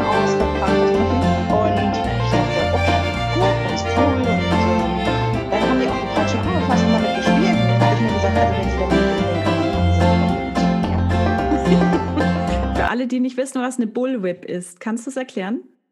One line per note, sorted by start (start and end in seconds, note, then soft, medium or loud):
0.00 0.25 G1 medium
0.00 0.38 G2 medium
0.00 0.25 D4 medium
0.00 0.27 G4 medium
0.00 0.37 A4 medium
0.00 0.38 C5 medium
0.11 0.39 D3 medium
0.11 0.52 G3 medium
0.11 0.39 G3 medium
0.11 0.22 A3 medium
0.11 0.39 D4 medium
0.11 0.22 G4 medium
0.11 0.40 G4 medium
0.11 0.22 D5 medium
0.11 0.22 G5 loud
0.28 0.54 G4 medium
0.39 0.80 D2 medium
0.39 0.65 D3 loud
0.39 0.66 D4 medium
0.39 0.55 A4 medium
0.39 0.56 C5 medium
0.54 0.81 G4 medium
0.54 0.69 C5 medium
0.54 0.69 E5 medium
0.66 0.93 D3 medium
0.66 0.93 G3 loud
0.66 0.77 A3 medium
0.66 0.95 D4 medium
0.66 0.94 D4 loud
0.66 0.77 G4 medium
0.66 0.94 G4 medium
0.66 0.94 A4 medium
0.66 0.77 D5 medium
0.66 0.94 D5 medium
0.66 0.77 G5 medium
0.82 0.95 G4 medium
0.94 1.35 F1 medium
0.94 1.47 F2 loud
0.94 1.34 C4 medium
0.94 1.73 A4 medium
0.94 1.73 C5 medium
1.10 1.21 F4 medium
1.21 1.48 F3 medium
1.21 1.48 A3 medium
1.21 1.32 C4 medium
1.21 1.49 C4 medium
1.21 1.32 F4 medium
1.21 1.49 F4 medium
1.21 1.32 C5 medium
1.21 1.32 A5 medium
1.38 1.75 C4 medium
1.50 1.90 C2 medium
1.50 1.76 G2 medium
1.50 1.63 F4 medium
1.65 1.91 F4 medium
1.76 2.03 A2 medium
1.76 1.87 C4 medium
1.76 2.05 C4 medium
1.76 1.87 F4 medium
1.76 1.87 C5 medium
1.76 1.87 A5 medium
1.92 2.04 F4 medium
1.92 2.05 F4 medium
1.92 2.04 A4 loud
2.04 2.44 A#1 medium
2.04 2.57 A#2 medium
2.04 2.21 F4 medium
2.04 2.21 A#4 loud
2.20 2.34 A4 medium
2.20 2.34 C5 loud
2.31 2.58 D3 medium
2.31 2.41 A#3 loud
2.31 2.58 A#3 medium
2.31 2.39 A#3 medium
2.31 2.58 D4 medium
2.31 2.39 D4 medium
2.31 2.42 F4 medium
2.31 2.59 F4 medium
2.31 2.39 F4 medium
2.31 2.47 A#4 medium
2.31 2.42 D5 medium
2.31 2.47 D5 loud
2.31 2.42 A#5 loud
2.48 2.62 A#4 medium
2.48 2.61 D5 loud
2.59 2.99 F1 medium
2.59 3.11 F2 medium
2.59 2.74 D5 medium
2.59 2.74 F5 loud
2.75 3.00 D5 loud
2.75 3.00 G5 loud
2.86 3.13 D3 medium
2.86 2.96 A#3 medium
2.86 3.13 A#3 medium
2.86 2.94 A#3 medium
2.86 3.13 D4 medium
2.86 2.94 D4 medium
2.86 2.97 F4 medium
2.86 2.94 F4 medium
2.86 3.14 F4 medium
2.86 2.97 D5 medium
2.86 2.97 A#5 medium
3.02 3.14 D5 medium
3.02 3.13 F5 loud
3.14 3.54 A#1 medium
3.14 3.66 A#2 medium
3.14 3.28 D5 medium
3.14 3.28 F5 loud
3.29 3.39 A#4 medium
3.29 3.41 D5 medium
3.40 3.67 D3 medium
3.40 3.51 A#3 medium
3.40 3.67 A#3 medium
3.40 3.49 A#3 medium
3.40 3.68 D4 medium
3.40 3.49 D4 medium
3.40 3.51 F4 loud
3.40 3.68 F4 medium
3.40 3.49 F4 medium
3.40 3.55 A#4 medium
3.40 3.51 D5 loud
3.40 3.56 D5 loud
3.40 3.51 A#5 loud
3.56 3.70 G4 medium
3.56 3.71 A#4 loud
3.69 4.09 F1 medium
3.69 3.95 A2 medium
3.69 3.83 A#4 medium
3.69 3.84 D5 loud
3.84 4.09 F4 medium
3.84 4.10 A#4 loud
3.95 4.23 G2 medium
3.95 4.06 A#3 medium
3.95 4.03 A#3 medium
3.95 4.04 D4 medium
3.95 4.06 F4 medium
3.95 4.04 F4 medium
3.95 4.06 D5 medium
3.95 4.06 A#5 medium
4.23 4.64 F1 medium
4.23 4.76 F2 medium
4.23 4.38 C5 medium
4.23 4.38 F5 loud
4.39 4.53 A#4 medium
4.39 4.53 D5 loud
4.50 4.77 F3 medium
4.50 4.78 A3 medium
4.50 4.61 C4 medium
4.50 4.58 C4 medium
4.50 4.78 C4 medium
4.50 4.61 F4 loud
4.50 4.54 F4 medium
4.50 4.78 F4 loud
4.50 4.82 A4 medium
4.50 4.81 C5 medium
4.50 4.61 C5 medium
4.50 4.61 A5 medium
4.78 5.19 C2 medium
4.78 5.05 A2 medium
4.78 4.94 F4 medium
4.78 4.94 A4 medium
4.95 5.23 F4 medium
4.95 5.23 A4 medium
5.05 5.32 A#2 loud
5.05 5.15 C4 medium
5.05 5.13 C4 medium
5.05 5.16 F4 medium
5.05 5.09 F4 medium
5.05 5.16 C5 medium
5.05 5.16 A5 medium
5.21 5.33 A4 medium
5.21 5.34 C5 medium
5.33 5.73 C2 medium
5.33 5.86 C3 medium
5.33 5.41 E4 medium
5.33 5.41 G4 medium
5.49 5.74 E4 medium
5.49 5.75 A4 medium
5.60 5.87 E3 medium
5.60 5.87 G3 medium
5.60 5.71 C4 medium
5.60 5.87 C4 medium
5.60 5.68 C4 medium
5.60 5.71 E4 medium
5.60 5.68 E4 medium
5.60 5.88 E4 medium
5.60 5.68 G4 medium
5.60 5.71 C5 medium
5.60 5.71 G5 loud
5.77 5.88 G4 medium
5.77 5.88 A#4 medium
5.88 6.29 G1 medium
5.88 6.15 A2 medium
5.88 6.03 G4 medium
5.88 6.03 C5 loud
6.03 6.18 A#4 medium
6.03 6.19 D5 medium
6.15 6.42 G2 loud
6.15 6.25 C4 medium
6.15 6.23 C4 medium
6.15 6.26 E4 medium
6.15 6.23 E4 medium
6.15 6.23 G4 medium
6.15 6.26 C5 medium
6.15 6.33 C5 medium
6.15 6.35 E5 medium
6.15 6.26 G5 loud
6.31 6.43 F4 medium
6.31 6.44 A4 medium
6.43 6.96 F2 medium
6.43 6.84 F2 medium
6.43 6.61 F4 medium
6.43 6.62 A#4 medium
6.59 6.71 A4 medium
6.59 6.72 C5 medium
6.70 6.96 F3 medium
6.70 6.97 A3 medium
6.70 6.81 C4 medium
6.70 6.78 C4 medium
6.70 6.97 C4 medium
6.70 6.81 F4 medium
6.70 6.74 F4 medium
6.70 6.98 F4 medium
6.70 6.86 A4 medium
6.70 6.81 C5 medium
6.70 6.86 D5 loud
6.70 6.81 A5 loud
6.87 6.98 A#4 medium
6.87 6.98 D5 loud
6.98 7.39 C2 medium
6.98 7.51 C3 medium
6.98 7.13 C5 medium
6.98 7.16 F5 loud
7.13 7.40 C5 medium
7.13 7.40 G5 loud
7.25 7.51 F3 medium
7.25 7.52 A3 medium
7.25 7.35 C4 medium
7.25 7.33 C4 medium
7.25 7.52 C4 loud
7.25 7.35 F4 medium
7.25 7.29 F4 medium
7.25 7.53 F4 loud
7.25 7.36 C5 medium
7.25 7.36 A5 medium
7.41 7.52 D5 medium
7.41 7.52 F5 loud
7.53 7.93 A#1 medium
7.53 8.06 A#2 loud
7.53 7.70 D5 medium
7.53 7.70 F5 loud
7.68 7.80 A#4 medium
7.68 7.80 D5 medium
7.80 8.07 D3 medium
7.80 7.90 A#3 medium
7.80 8.07 A#3 medium
7.80 7.88 A#3 medium
7.80 8.07 D4 medium
7.80 7.88 D4 medium
7.80 7.90 F4 medium
7.80 7.88 F4 medium
7.80 8.08 F4 medium
7.80 7.94 A#4 medium
7.80 7.91 D5 loud
7.80 7.95 D5 loud
7.80 7.91 A#5 loud
7.95 8.09 G4 medium
7.95 8.10 A#4 loud
8.08 8.49 F1 medium
8.08 8.35 A2 medium
8.08 8.24 A#4 medium
8.08 8.25 D5 loud
8.23 8.50 F4 medium
8.23 8.50 A#4 medium
8.34 8.62 A#2 medium
8.34 8.45 A#3 medium
8.34 8.43 A#3 medium
8.34 8.43 D4 medium
8.34 8.45 F4 medium
8.34 8.43 F4 medium
8.34 8.46 D5 medium
8.34 8.46 A#5 medium
8.51 8.62 F4 medium
8.51 8.62 A4 medium
8.62 9.03 C2 medium
8.62 9.16 C3 medium
8.62 8.80 G4 medium
8.62 8.79 A#4 medium
8.78 8.91 A4 medium
8.78 8.90 C5 medium
8.90 9.17 E3 medium
8.90 9.17 G3 loud
8.90 9.00 C4 medium
8.90 8.98 C4 medium
8.90 9.17 C4 medium
8.90 9.00 E4 medium
8.90 8.98 E4 medium
8.90 9.18 E4 loud
8.90 8.98 G4 medium
8.90 9.06 G4 medium
8.90 9.01 C5 medium
8.90 9.05 D5 loud
8.90 9.01 G5 medium
9.06 9.21 A#4 medium
9.06 9.21 D5 medium
9.17 9.58 G1 medium
9.17 9.71 G2 medium
9.17 9.36 C5 medium
9.17 9.36 F5 medium
9.35 9.48 E5 medium
9.35 9.48 G5 medium
9.44 9.60 E3 medium
9.44 9.60 G3 medium
9.44 9.55 C4 medium
9.44 9.53 C4 medium
9.44 9.60 C4 loud
9.44 9.55 E4 medium
9.44 9.53 E4 medium
9.44 9.59 E4 loud
9.44 9.53 G4 medium
9.44 9.56 C5 medium
9.44 9.62 C5 medium
9.44 9.64 E5 medium
9.44 9.56 G5 medium
9.60 9.73 C4 soft
9.60 9.72 E4 medium
9.60 10.56 C5 medium
9.60 10.57 F5 medium
9.73 10.13 F2 medium
9.73 10.26 F2 medium
9.99 10.27 F3 medium
9.99 10.27 A3 loud
9.99 10.10 C4 medium
9.99 10.08 C4 medium
9.99 10.27 C4 loud
9.99 10.10 F4 medium
9.99 10.04 F4 medium
9.99 10.28 F4 loud
9.99 10.11 C5 loud
9.99 10.11 A5 loud
10.28 10.69 C2 medium
10.28 10.81 C3 medium
10.55 10.82 F3 loud
10.55 10.82 A3 medium
10.55 10.65 C4 medium
10.55 10.63 C4 medium
10.55 10.83 C4 medium
10.55 10.65 F4 medium
10.55 10.59 F4 medium
10.55 10.83 F4 medium
10.55 10.66 C5 medium
10.55 10.66 A5 medium
10.82 11.23 F1 medium
10.82 11.36 F2 medium
10.82 11.26 A4 medium
10.98 11.36 C4 medium
11.09 11.37 F3 medium
11.09 11.37 A3 medium
11.09 11.20 C4 medium
11.09 11.38 C4 medium
11.09 11.20 F4 medium
11.09 11.39 F4 medium
11.09 11.38 F4 medium
11.09 11.20 C5 medium
11.09 11.21 A5 loud
11.26 11.38 G4 medium
11.38 11.78 C2 medium
11.38 11.91 C3 medium
11.38 11.64 F4 medium
11.53 11.91 C4 medium
11.64 11.92 F3 medium
11.64 11.92 A3 loud
11.64 11.75 C4 medium
11.64 11.93 C4 medium
11.64 11.75 F4 medium
11.64 11.81 F4 medium
11.64 11.93 F4 loud
11.64 11.75 C5 medium
11.64 11.76 A5 medium
11.81 11.92 G4 medium
11.93 12.33 F1 medium
11.93 12.46 F2 medium
11.93 12.20 A4 medium
12.08 12.46 C4 medium
12.19 12.47 F3 medium
12.19 12.47 A3 medium
12.19 12.30 C4 medium
12.19 12.48 C4 medium
12.19 12.30 F4 medium
12.19 12.48 F4 medium
12.19 12.35 C5 loud
12.19 12.31 C5 medium
12.19 12.31 A5 loud
12.36 12.75 F4 medium
12.47 12.88 C2 medium
12.47 12.74 G2 medium
12.47 12.88 F3 medium
12.63 12.88 C4 medium
12.75 12.88 A2 medium
12.75 12.85 C4 medium
12.75 12.86 F4 medium
12.75 12.88 F4 medium
12.75 12.86 C5 medium
12.75 12.86 A5 medium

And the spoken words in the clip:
ausgepackt. Okay. Und äh, ich dachte, okay, gut, ganz cool. Und ähm, dann haben die auch die Peitschen angefasst und damit gespielt. Und dann habe ich nur gesagt, also wenn sie damit nicht umgehen können, dann packen sie sie doch bitte zurück, ja. Für alle, die nicht wissen, was eine Bullwhip ist, kannst du es erklären?